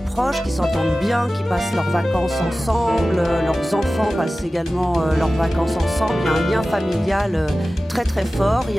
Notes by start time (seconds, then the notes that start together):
Already playing: G1
0.05 kick
0.15 G3 B3 F4 A4, closed hi-hat
0.31 B4 C5 D5 E5, open hi-hat
0.43 C2 C3 E3 B3 C4 D4 B4, kick, open hi-hat
0.61 E5, snare
0.72 G2 C3 E3 B3 D4 B4 C5 D5 E5, snare, closed hi-hat
0.88 kick, open hi-hat
1.00 G2 C3 E3 B3 D4 C5, kick, open hi-hat
1.28 C3 E3 B3 D4 A4, closed hi-hat
1.45 A#4, open hi-hat
1.56 G2 F3 A#3 D4 G4 A#4 D5 F5, kick, open hi-hat
1.73 A#4, snare, ride
1.84 G2 F3 G3 A#3 D4 F4 A#4
2.00 E3 G3 C4 C5, open hi-hat
2.13 C2 C3 G3 A#3 E4, kick, open hi-hat
2.29 G4 A#4 C5 E5
2.42 C3 G3 A#3 E4, high tom
2.59 mid tom
2.69 F2 F3 B3 E4 A4, kick, crash
2.86 C3 E3 G3 A3 C4 E4 A4
2.97 E2 F3 A3 B3 E4 G4 A4, kick, hi-hat pedal, ride
3.14 ride
3.24 C2 F3 A3 B3 C4 E4 G4 A4 E5, kick, ride
3.29 A4
3.52 D#2 F3 B3 D4 E4 G4 D5, kick, hi-hat pedal, ride
3.56 A4
3.69 B3 D4 E4 G4 D5
3.80 E2 D3 E3 G3 A#3 C4 E4 G4 C5, kick, ride
3.84 D4 G4
3.92 snare
4.02 snare
4.09 D2 D3 E3 G3 A#3 D4 E4 G4 A#4, kick, hi-hat pedal, ride
4.27 ride
4.38 D#2 D#3 C#4 F4 G4, kick, ride
4.55 ride
4.66 C2 D#3 C#4 F4 G4, kick, hi-hat pedal, ride
4.83 ride
4.94 D2 D3 F3 A3 C4 E4, kick, ride
5.11 C3 F3 A3 C4 E4 A4, kick, crash
5.22 C2 D3 F3 C4 E4, hi-hat pedal
5.33 snare
5.42 snare
5.51 D2 D3 F3 A3 C4 E4 F4 A4 E5, kick, ride
5.68 snare
5.79 E2 D3 F3 A3 C4 D4 E4 F4 A4 D5, kick, hi-hat pedal, ride
5.96 muted upright bass stroke, kick, ride
6.07 B1 B2 D3 F3 A3 B3 D4 F4 A4 D5, kick, ride
6.24 A3 D4 F4 A4 B4 F5
6.36 D2 B2 F3 A3 D4, kick, hi-hat pedal, ride
6.52 D3 F3 G#3 B3 C4 D4 E4 F4 A4 E5, ride
6.63 E2 E3 G#3 B3 D4 E4 F4 G#4 B4 E5, kick, ride
6.80 ride
6.91 G#2 E3 G#3 D4 F4, kick, hi-hat pedal, ride
7.01 E2
7.08 D2, snare, ride
7.19 A2 G3 C4 D4, kick, ride
7.29 G2
7.37 E2, kick
7.48 F2 A2 D3 G3 A3 B3 C4 D4 G4, kick, hi-hat pedal, ride
7.65 ride
7.76 E2 A2 G3 C4 D4, kick, ride
7.94 snare
8.04 D2 A2 G3 C4 D4, kick, hi-hat pedal, ride
8.16 snare
8.22 snare, ride
8.32 A#1 A#2 D#3 G#3 A#3 C4 C#4 D#4 G#4, kick, ride
8.49 kick
8.60 C2 A#2 G#3 C#4 D#4, kick, hi-hat pedal, ride